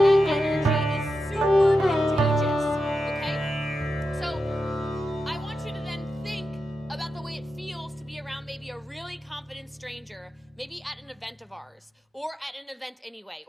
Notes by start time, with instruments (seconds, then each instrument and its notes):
Already playing: tanpura D2 A2 D3, sarangi G4
0.26 sarangi D#4, tabla te
0.32 sarangi D4
0.39 sarangi D#4
0.52 tanpura D3
0.65 sarangi D4, tabla na, tabla ge
1.06 tanpura D2
1.35 sarangi A4
1.41 sarangi G4, tabla na
1.61 tanpura A2
1.80 sarangi D#4, tabla te
2.18 tanpura A2, sarangi D4, tabla na, tabla ge
2.72 tanpura D3
3.25 tanpura D3
3.79 tanpura D2
4.33 tanpura A2